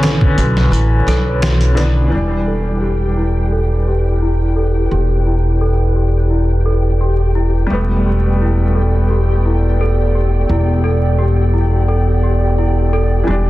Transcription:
Already playing: upright bass B1, upright piano D3 B3 C#4, celesta E4 F#4 A4, synth texture B4
0.03 celesta A4, snare, closed hi-hat
0.21 kick
0.38 upright bass B1, celesta F#4, closed hi-hat
0.57 snare
0.72 upright bass A1, celesta E4, closed hi-hat
1.07 upright bass B1, celesta A4, snare, closed hi-hat
1.42 celesta F#4, snare, closed hi-hat
1.61 closed hi-hat
1.75 upright piano D3 B3 D4, celesta E4, snare, closed hi-hat
2.08 upright bass E1, upright piano E3 G3, celesta E4, ambient pad E4 D5
2.12 upright piano D4, synth texture G4, ambient pad B4 G5
2.47 celesta A4
2.81 celesta G4
3.17 celesta E4
3.52 celesta A4
3.87 celesta G4
4.22 celesta E4
4.56 celesta A4
4.91 upright bass E1, celesta G4
5.27 celesta E4
5.61 celesta A4
5.96 celesta G4
6.31 celesta E4
6.66 celesta A4
7.01 celesta G4
7.35 celesta E4
7.67 upright bass E1, upright piano G3 A3
7.71 ambient pad B3 A4 G5, upright piano B3, celesta A4
8.06 celesta G4
8.41 celesta E4
8.75 celesta A4
9.10 celesta G4
9.46 celesta E4
9.81 celesta A4
10.15 celesta G4
10.49 upright bass E1, celesta E4
10.84 celesta A4
11.18 celesta G4
11.53 celesta E4
11.88 celesta A4
12.23 celesta G4
12.58 celesta E4
12.93 celesta A4
13.24 upright bass E1, upright piano E3 G3, ambient pad E4
13.28 upright piano D4, celesta G4

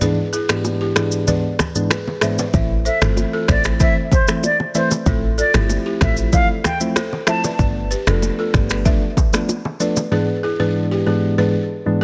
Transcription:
0.01 synth keys G#2 E3 G#3 B3 D4, balafon G#4 B4, low conga, shaker
0.33 balafon E4 G#4, shaker
0.49 synth keys G#2 E3 G#3 B3 D4, balafon E4 G4, finger snap, cross-stick, shaker
0.64 high bongo, shaker
0.81 balafon E4 G4
0.96 synth keys G#2 E3 G#3 B3 D4, balafon E4 G#4, finger snap, cross-stick, shaker
1.12 shaker
1.27 synth keys G#2 E3 G#3 B3 D4, balafon B4 D5, low conga, shaker
1.59 finger snap, cross-stick, low bongo, low conga, shaker
1.75 synth keys G#2 E3 G#3 B3 D4, shaker
1.91 balafon G#4 B4, finger snap, cross-stick, high bongo, shaker
2.08 low bongo
2.21 synth keys G#2 E3 G#3 B3 D4, balafon C5 E5, finger snap, cross-stick, shaker
2.39 balafon B4 D5, low bongo, shaker
2.54 log drum bass A1, synth keys E3 A3 C4 E4, balafon C5 E5, kick, low conga, shaker
2.85 balafon A4 C5, flute E5, shaker
3.02 log drum bass G1, synth keys E3 A3 C4 E4, balafon F4 A4, finger snap, cross-stick, shaker
3.17 high bongo, shaker
3.33 balafon F4 A4
3.48 log drum bass A1, synth keys E3 A3 C4 E4, balafon A4 C5, flute D5, finger snap, kick, cross-stick, shaker
3.64 finger snap, cross-stick, shaker
3.80 synth keys E3 A3 C4 E4, balafon C5 E5, flute E5, kick, low conga, shaker
4.12 flute C5, kick, low bongo, low conga, shaker
4.28 synth keys E3 A3 C4 E4, finger snap, cross-stick, shaker
4.43 flute D5, high bongo, shaker
4.60 low bongo
4.75 synth keys E3 A3 C4 E4, balafon B4 D5, flute C5, shaker
4.91 low bongo, shaker
5.06 log drum bass A1, synth keys F3 A3 C4 E4, balafon A4 C5, kick, low conga, shaker
5.38 balafon F4 A4, flute D5, shaker
5.54 log drum bass G1, synth keys F3 A3 C4 E4, balafon E4 G4, finger snap, cross-stick, shaker
5.69 high bongo, shaker
5.86 balafon E4 G4
6.01 log drum bass A1, synth keys F3 A3 C4 E4, balafon F4 A4, flute E5, finger snap, kick, cross-stick, shaker
6.17 shaker
6.32 synth keys F3 A3 C4 E4, balafon A4 D5, flute F5, kick, low conga, shaker
6.64 flute G5, finger snap, cross-stick, low bongo, low conga, shaker
6.80 synth keys F3 A3 C4 E4, shaker
6.96 balafon A4 C5, finger snap, cross-stick, high bongo, shaker
7.13 low bongo
7.27 synth keys F3 A3 C4 E4, balafon C5 E5, flute A5, finger snap, cross-stick, shaker
7.44 balafon B4 D5, low bongo, shaker
7.59 log drum bass G1, synth keys F3 A3 B3 D4, balafon B4 D5, kick, low conga, shaker
7.91 balafon G4 B4, shaker
8.07 log drum bass F1, synth keys F3 A3 B3 D4, balafon F4 A4, finger snap, cross-stick, shaker
8.22 high bongo, shaker
8.39 balafon F4 A4
8.54 log drum bass G1, synth keys F3 A3 B3 D4, balafon G4 B4, finger snap, kick, cross-stick, shaker
8.70 finger snap, cross-stick, shaker
8.85 synth keys F3 A3 B3 D4, balafon B4 E5, kick, low conga, shaker
9.17 kick, low bongo, low conga, shaker
9.33 synth keys F3 A3 B3 D4, finger snap, cross-stick, shaker
9.49 high bongo, shaker
9.65 low bongo
9.80 synth keys F3 A3 B3 D4, balafon B4 D5, shaker
9.97 low bongo, shaker
10.11 synth keys G#2 E3 G#3 B3 D4, balafon G#4 B4
10.43 balafon E4 G#4
10.59 synth keys G#2 E3 G#3 B3 D4, balafon G#4 B4
10.91 balafon E4 G4
11.06 synth keys G#2 E3 G#3 B3 D4, balafon E4 G#4
11.38 synth keys G#2 E3 G#3 B3 D4, balafon G#4 B4
11.86 synth keys G#2 E3 G#3 B3 D4

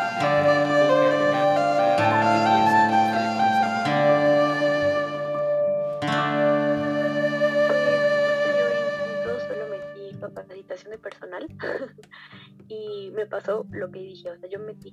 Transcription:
Already playing: guzheng G3, hammered dulcimer G5 A5
0.00 erhu F5, hammered dulcimer F5, xiao F5
0.20 guzheng D3, erhu D5, xiao F5
0.26 hammered dulcimer D5, xiao D5
0.46 erhu D5, hammered dulcimer D5
0.68 erhu D5, hammered dulcimer D5
0.89 xiao C5, erhu C5, hammered dulcimer C5
1.11 erhu D5, hammered dulcimer D5, xiao F5
1.15 xiao D5
1.20 hammered dulcimer D5
1.27 hammered dulcimer D5
1.34 hammered dulcimer D5, erhu G5
1.42 hammered dulcimer D5
1.49 hammered dulcimer D5
1.55 hammered dulcimer D5, erhu F5, xiao F5
1.62 hammered dulcimer D5
1.70 hammered dulcimer D5
1.78 hammered dulcimer D5, erhu G5
1.87 hammered dulcimer D5
1.98 guzheng A2, erhu A5, hammered dulcimer A5, xiao A5
2.04 erhu G5
2.11 hammered dulcimer A5, erhu A5, xiao C6
2.15 xiao A5
2.22 erhu F5, hammered dulcimer F5
2.46 erhu G5, hammered dulcimer G5
2.67 erhu A5, hammered dulcimer A5
2.90 erhu G5, hammered dulcimer G5, xiao A5
2.95 xiao G5
3.13 xiao F5, erhu F5
3.36 xiao G5, erhu G5
3.42 hammered dulcimer G5
3.62 erhu F5, hammered dulcimer F5
3.85 guzheng D3, xiao D5, erhu D5
3.91 hammered dulcimer D5
3.99 hammered dulcimer D5
4.09 hammered dulcimer D5
4.17 hammered dulcimer D5
4.26 hammered dulcimer D5
4.33 hammered dulcimer D5
4.42 hammered dulcimer D5
4.52 hammered dulcimer D5
4.60 hammered dulcimer D5
4.68 hammered dulcimer D5
4.77 hammered dulcimer D5
4.88 hammered dulcimer D5
4.96 hammered dulcimer D5
5.06 hammered dulcimer D5
5.14 hammered dulcimer D5
5.25 hammered dulcimer D5
5.34 hammered dulcimer D5
6.02 guzheng D3
6.07 guzheng A3
6.12 guzheng D4, xiao D5, erhu D5
6.18 hammered dulcimer D5

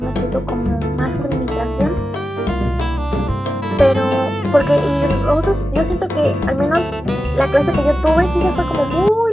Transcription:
Already playing: upright bass G1, tenor saxophone A3
0.00 high conga
0.15 grand piano B3 E4 F4 A4, high bongo, high conga
0.32 high bongo, high conga
0.48 grand piano B3 E4 F4 A4, high bongo
0.65 upright bass D2, high bongo, high conga
0.81 grand piano B3 E4 F4 A4, high bongo
0.98 grand piano B3 E4 F4 A4, high bongo, low conga
1.05 grand piano B3 E4 F4 B4
1.15 upright bass C2, low conga
1.30 grand piano B3 E4 F4 A4, low bongo, low conga
1.47 tenor saxophone A3, grand piano A#3 D4 E4 A4, high bongo, high conga
1.64 high conga
1.81 tenor saxophone A#3, high bongo, high conga
1.88 grand piano A#3 D4 E4 C5
1.97 upright bass G2, high conga
2.14 tenor saxophone G4, high bongo, high conga
2.30 high conga
2.36 grand piano A#3 D4 E4 A#4
2.47 upright bass C2, tenor saxophone F4, high bongo, low bongo, high conga
2.63 high conga
2.79 grand piano A#3 D4 E4 G4, tenor saxophone E4, high bongo, high conga
2.96 tenor saxophone D4, high bongo, high conga
3.11 grand piano A#3 D4 E4 A4, high bongo, high conga
3.28 upright bass G2, tenor saxophone C4, high bongo, high conga
3.44 grand piano A#3 D4 E4 C5, high bongo, high conga
3.62 grand piano A#3 D4 E4 A4, tenor saxophone E4, high bongo, high conga
3.69 grand piano A#3 D4 E4 A4
3.79 upright bass G2, tenor saxophone G4, high bongo, low bongo, high conga
3.94 grand piano A#3 D4 E4 A4, tenor saxophone A4, high conga
4.11 grand piano F3 A3 B3 E4, high bongo, high conga, claves
4.28 high conga
4.43 tenor saxophone F4, high bongo, high conga
4.52 grand piano F3 A3 B3 F4
4.60 upright bass D2, tenor saxophone E4, high conga, claves
4.77 high bongo, high conga
4.93 high conga
5.01 grand piano F3 A3 B3 E4
5.10 upright bass G1, high bongo, low bongo, high conga, claves
5.27 high conga
5.42 grand piano F3 A3 B3 D4, high bongo, high conga
5.59 high bongo, high conga
5.75 grand piano F3 A3 B3 E4, high bongo, high conga, claves
5.92 upright bass G2, high bongo, high conga
6.09 grand piano F3 A3 B3 E4, high bongo, high conga
6.25 grand piano F3 A3 B3 D4, high bongo, high conga, claves
6.32 grand piano F3 A3 B3 E4
6.41 upright bass D2, high bongo, low bongo, high conga
6.58 grand piano F3 A3 B3 F4, high conga
6.75 grand piano F#3 B3 C4 E4, tenor saxophone A3, high bongo, high conga, claves
6.91 tenor saxophone A3, high conga
7.08 tenor saxophone B3, high bongo, high conga
7.16 grand piano F#3 B3 C4 F#4
7.24 upright bass D2, high conga, claves
7.41 tenor saxophone G4, high bongo, high conga
7.58 high conga
7.66 grand piano F#3 B3 C4 E4
7.74 upright bass C2, tenor saxophone F#4, high bongo, low bongo, high conga, claves
7.92 high conga
8.06 grand piano E3 A3 A#3 D4, tenor saxophone E4, high bongo, high conga
8.22 tenor saxophone D4, high bongo, high conga
8.39 grand piano E3 A3 A#3 D4, high bongo, high conga, claves
8.55 upright bass C2, tenor saxophone C4, high bongo, high conga
8.73 grand piano E3 A3 A#3 C4, high bongo, high conga
8.89 grand piano E3 A3 A#3 D4, tenor saxophone C4, high bongo, high conga, claves
8.98 grand piano E3 A3 A#3 E4

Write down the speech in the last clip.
metido como más administración, pero porque y nosotros, yo siento que al menos la clase que yo tuve sí se fue como muy